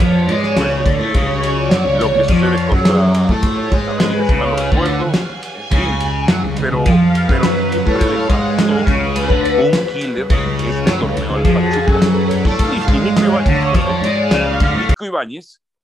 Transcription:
0.00 picked electric bass F2, distorted electric guitar F3, kick, ride
0.27 picked electric bass G#2, distorted electric guitar G#3, ride
0.43 snare
0.56 picked electric bass C#2, distorted electric guitar C#3, snare, ride
0.85 picked electric bass D2, distorted electric guitar D3, kick, ride
0.99 picked electric bass A2, distorted electric guitar A3
1.14 picked electric bass C#2, distorted electric guitar C#3, kick, ride
1.43 ride
1.71 picked electric bass F#2, distorted electric guitar F#3, snare, ride
1.85 picked electric bass C#2, distorted electric guitar C#3
2.00 picked electric bass C#2, distorted electric guitar C#3, ride
2.13 picked electric bass C#2, distorted electric guitar C#3
2.28 picked electric bass F2, distorted electric guitar F3, kick, ride
2.57 ride
2.71 picked electric bass F#2, distorted electric guitar F#3, kick
2.85 snare, ride
3.14 ride
3.29 picked electric bass A2, distorted electric guitar A3, kick
3.43 kick, ride
3.71 picked electric bass G#2, distorted electric guitar G#3, kick, ride
4.00 snare, ride
4.29 picked electric bass C#2, distorted electric guitar C#3, kick, ride
4.58 ride
4.72 picked electric bass D2, distorted electric guitar D3, kick
4.85 ride
5.14 snare, ride
5.43 ride
5.53 string machine G#5
5.71 picked electric bass C#2, distorted electric guitar C#3, kick, ride
5.88 high conga
6.00 ride, low conga
6.28 picked electric bass F#2, distorted electric guitar F#3, snare, ride
6.43 picked electric bass C#2, distorted electric guitar C#3, high conga
6.57 picked electric bass C#2, distorted electric guitar C#3, ride, low conga
6.72 picked electric bass C#2, distorted electric guitar C#3
6.86 picked electric bass F2, distorted electric guitar F3, kick, ride, high conga
7.02 high conga
7.14 string machine B4, ride
7.29 picked electric bass F#2, distorted electric guitar F#3, kick, snare
7.43 snare, ride
7.72 ride, low conga
7.86 picked electric bass A2, distorted electric guitar A3, kick, high conga
8.01 kick, ride
8.17 high conga
8.29 picked electric bass G#2, distorted electric guitar G#3, kick, ride, low conga
8.59 snare, ride
8.75 high conga
8.86 picked electric bass C#2, distorted electric guitar C#3, kick, ride, low conga
9.01 string machine B4
9.16 ride, high conga
9.30 picked electric bass D2, distorted electric guitar D3, kick, high conga
9.45 ride
9.73 snare, ride
10.01 ride
10.17 high conga
10.30 picked electric bass C#2, distorted electric guitar C#3, kick, ride
10.45 high conga
10.59 ride, low conga
10.87 picked electric bass F#2, distorted electric guitar F#3, snare, ride
11.01 picked electric bass C#2, distorted electric guitar C#3, high conga
11.15 picked electric bass C#2, distorted electric guitar C#3, ride, low conga
11.30 picked electric bass C#2, distorted electric guitar C#3
11.44 picked electric bass F2, distorted electric guitar F3, kick, ride, high conga
11.73 ride
11.87 picked electric bass F#2, distorted electric guitar F#3, kick
12.02 snare, ride
12.30 ride, low conga
12.45 picked electric bass A2, distorted electric guitar A3, kick, high conga
12.59 kick, ride, low conga
12.73 high conga
12.87 picked electric bass G#2, distorted electric guitar G#3, kick, ride, low conga
13.17 snare, ride
13.32 high conga
13.45 picked electric bass D2, distorted electric guitar D3, kick, ride, low conga
13.74 picked electric bass F2, distorted electric guitar F3, kick, ride, high conga
13.89 high conga
14.01 picked electric bass G#2, distorted electric guitar G#3, ride
14.31 picked electric bass C#2, distorted electric guitar C#3, snare, ride
14.60 picked electric bass D2, distorted electric guitar D3, kick, ride, low conga
14.74 picked electric bass A2, distorted electric guitar A3, high conga
14.89 picked electric bass C#2, distorted electric guitar C#3, kick, ride

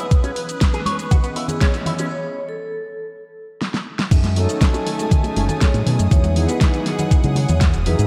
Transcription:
Already playing: vibraphone B4, string section D#6
0.11 fingered electric bass C#2, analog polysynth E3 C#4 D#4, string section B4, kick, closed hi-hat, shaker
0.24 clean electric guitar C#4, closed hi-hat, high bongo, shaker
0.36 analog polysynth E3 B3 C#4 D#4 B4, open hi-hat
0.49 closed hi-hat, shaker
0.61 kick, snare, closed hi-hat, shaker
0.74 clean electric guitar G#4, closed hi-hat, high bongo, shaker
0.86 clean electric guitar C#5, open hi-hat, high conga
0.99 closed hi-hat, shaker
1.11 fingered electric bass G#2, clean electric guitar F#4, kick, closed hi-hat, high bongo, low conga, shaker
1.23 analog polysynth E3 B3 C#4 G#4 D#5, clean electric guitar B3, closed hi-hat, shaker
1.36 fingered electric bass C#3, clean electric guitar E4, open hi-hat
1.48 vibraphone G#4, closed hi-hat, low conga, shaker
1.61 clean electric guitar C#4, vibraphone C#5, kick, snare, closed hi-hat, high bongo, shaker
1.74 fingered electric bass E2, closed hi-hat, shaker
1.86 fingered electric bass F#2, clean electric guitar E4, open hi-hat, low conga
1.99 fingered electric bass C#2, clean electric guitar C#4, closed hi-hat, high bongo, shaker
2.11 vibraphone C#5
2.23 vibraphone C#5
2.49 vibraphone A4
3.62 snare
3.74 snare
3.99 snare
4.11 fingered electric bass F#2, synth arpeggio sound D#3, analog polysynth F#3 A3 C#4 D#4 G#4, string section A3 G#5 D#6, kick, closed hi-hat, crash, shaker
4.24 synth arpeggio sound G#3, snare, closed hi-hat, high conga, shaker
4.35 synth arpeggio sound D#3, analog polysynth F#3 A3 C#4 D#4 A4, open hi-hat, high bongo
4.49 synth arpeggio sound A3, closed hi-hat, shaker
4.61 synth arpeggio sound D#3, kick, snare, closed hi-hat, shaker
4.74 synth arpeggio sound C#4, closed hi-hat, high bongo, shaker
4.86 synth arpeggio sound D#3, open hi-hat
4.99 synth arpeggio sound G#3, closed hi-hat, shaker
5.11 synth arpeggio sound D#3, fingered electric bass D#3, kick, closed hi-hat, low conga, shaker
5.23 analog polysynth F#3 A3 C#4 D#4 G#4, synth arpeggio sound A3, closed hi-hat, high bongo, shaker
5.36 fingered electric bass F#1, synth arpeggio sound D#3, open hi-hat, high conga
5.49 synth arpeggio sound C#4, vibraphone A4, closed hi-hat, low conga, shaker
5.61 synth arpeggio sound D#3, vibraphone C#5, kick, snare, closed hi-hat, high bongo, shaker
5.74 fingered electric bass A2, synth arpeggio sound G#3, closed hi-hat, shaker
5.86 fingered electric bass B2, synth arpeggio sound D#3, open hi-hat, low conga
5.99 fingered electric bass F#2, synth arpeggio sound A3, closed hi-hat, shaker
6.11 fingered electric bass E2, synth arpeggio sound D#3, analog polysynth F#3 B3 D#4 E4 G#4, string section G#4 F#5, vibraphone C#5, kick, closed hi-hat, high bongo, shaker
6.24 synth arpeggio sound F#3, vibraphone C#5, closed hi-hat, high conga, shaker
6.35 synth arpeggio sound D#3, analog polysynth F#3 B3 D#4 E4 G#4, open hi-hat
6.49 synth arpeggio sound G#3, vibraphone B4, closed hi-hat, high bongo, shaker
6.61 synth arpeggio sound D#3, kick, snare, closed hi-hat, shaker
6.73 synth arpeggio sound B3, closed hi-hat, shaker
6.86 synth arpeggio sound D#3, snare, open hi-hat
6.98 synth arpeggio sound F#3, closed hi-hat, high bongo, low conga, shaker
7.11 synth arpeggio sound D#3, kick, closed hi-hat, shaker
7.23 fingered electric bass C#3, analog polysynth F#3 B3 D#4 E4 G#4, synth arpeggio sound G#3, closed hi-hat, shaker
7.35 synth arpeggio sound D#3, vibraphone C#5, open hi-hat, high bongo, high conga
7.49 fingered electric bass E2, synth arpeggio sound B3, closed hi-hat, low conga, shaker
7.61 synth arpeggio sound D#3, kick, snare, closed hi-hat, shaker
7.74 fingered electric bass E1, synth arpeggio sound F#3, closed hi-hat, shaker
7.86 fingered electric bass E2, synth arpeggio sound D#3, analog polysynth F#3 B3 D#4 E4 G#4, vibraphone B4, open hi-hat, high bongo
7.99 fingered electric bass G#2, synth arpeggio sound G#3, closed hi-hat, shaker

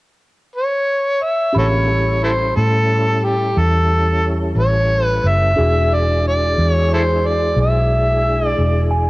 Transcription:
0.56 harmonica C#5
1.23 harmonica E5
1.53 fingered electric bass A1, tonewheel organ D3 G#3 A#3 F4, tine electric piano C#4 G4 B5
1.58 harmonica A4 C#5
1.87 tonewheel organ G3 C#4 E4 A4
2.24 harmonica E4 A4 C5
2.56 fingered electric bass A2, harmonica A4
3.25 harmonica G4
3.57 fingered electric bass E2, harmonica A4
4.55 fingered electric bass A1, harmonica C#5
5.05 harmonica B4
5.24 fingered electric bass F#1, harmonica E5
5.56 fingered electric bass E1, tonewheel organ G#3 D4 E4 G#4, tine electric piano D4 F#4 G#4
5.94 harmonica D5
6.28 harmonica D5
6.58 fingered electric bass E2
6.71 harmonica C#5
6.93 harmonica E4 A4 C5
7.26 harmonica D5
7.56 fingered electric bass B1, harmonica E5
8.47 harmonica D5
8.58 fingered electric bass E1
8.91 tine electric piano G#5

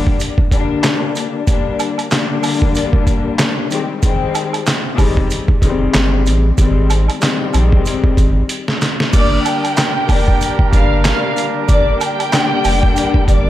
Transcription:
Already playing: string section D3 G3 A#3 D4
0.07 kick
0.20 closed hi-hat, maracas
0.38 kick
0.51 string section D3 G3 A#3 D4, kick, closed hi-hat, maracas
0.83 snare, clap, closed hi-hat, maracas
1.15 closed hi-hat, maracas
1.46 string section D3 G3 A#3 D4, kick, closed hi-hat, maracas
1.79 closed hi-hat, high woodblock, maracas
1.98 closed hi-hat, high woodblock
2.10 string section D3 G3 A#3 D4, snare, clap, closed hi-hat, maracas
2.43 open hi-hat, high woodblock, maracas
2.62 kick
2.75 closed hi-hat, maracas
2.93 kick
3.07 kick, closed hi-hat, maracas
3.39 snare, clap, closed hi-hat, maracas
3.70 string section D#3 G3 G#3 C4, closed hi-hat, maracas
4.01 string section D#3 G3 G#3 C4, kick, closed hi-hat, maracas
4.35 closed hi-hat, high woodblock, maracas
4.53 closed hi-hat, high woodblock
4.66 snare, clap, closed hi-hat, maracas
4.97 sub bass G1, string section D#3 G3 G#3 C4, kick, open hi-hat, high woodblock, maracas
5.17 kick
5.30 closed hi-hat, maracas
5.48 kick
5.62 sub bass F1, string section D#3 G3 G#3 C4, kick, closed hi-hat, maracas
5.94 sub bass G1, snare, clap, closed hi-hat, maracas
6.26 sub bass A1, closed hi-hat, maracas
6.57 sub bass G#1, string section D#3 G3 G#3 C4, kick, closed hi-hat, maracas
6.90 closed hi-hat, high woodblock, maracas
7.08 closed hi-hat, high woodblock
7.21 string section D#3 G3 G#3 C4, snare, clap, closed hi-hat, maracas
7.53 sub bass A#1, closed hi-hat, high woodblock, maracas
7.72 kick
7.85 closed hi-hat, maracas
8.04 kick
8.17 sub bass G#1, kick, closed hi-hat, maracas
8.49 closed hi-hat, maracas
8.68 snare
8.81 snare, closed hi-hat, maracas
9.00 snare
9.11 sub bass G1, string section D3 G3 A#3 D4, trumpet section G3 D4 A#4, violin section D5 D6, kick, closed hi-hat, crash, maracas
9.44 violin section G4 G5, closed hi-hat, high woodblock, maracas
9.64 closed hi-hat, high woodblock
9.77 snare, clap, closed hi-hat, maracas
10.07 sub bass F1, string section D3 G3 A#3 D4, kick, open hi-hat, high woodblock, maracas
10.28 kick
10.41 closed hi-hat, maracas
10.59 kick
10.72 sub bass G1, string section D3 G3 A#3 D4, violin section F5 F6, kick, closed hi-hat, maracas
11.04 violin section F5 F6, snare, clap, closed hi-hat, maracas
11.37 closed hi-hat, maracas
11.68 sub bass G1, string section D3 G3 A#3 D4, violin section D5 D6, kick, closed hi-hat, maracas
12.01 violin section G4 G5, closed hi-hat, high woodblock, maracas
12.19 closed hi-hat, high woodblock
12.31 string section D3 G3 A#3 D4, snare, clap, closed hi-hat, maracas
12.64 sub bass F1, open hi-hat, high woodblock, maracas
12.83 kick
12.96 closed hi-hat, maracas
13.14 kick
13.28 sub bass G1, violin section D5 D6, kick, closed hi-hat, maracas

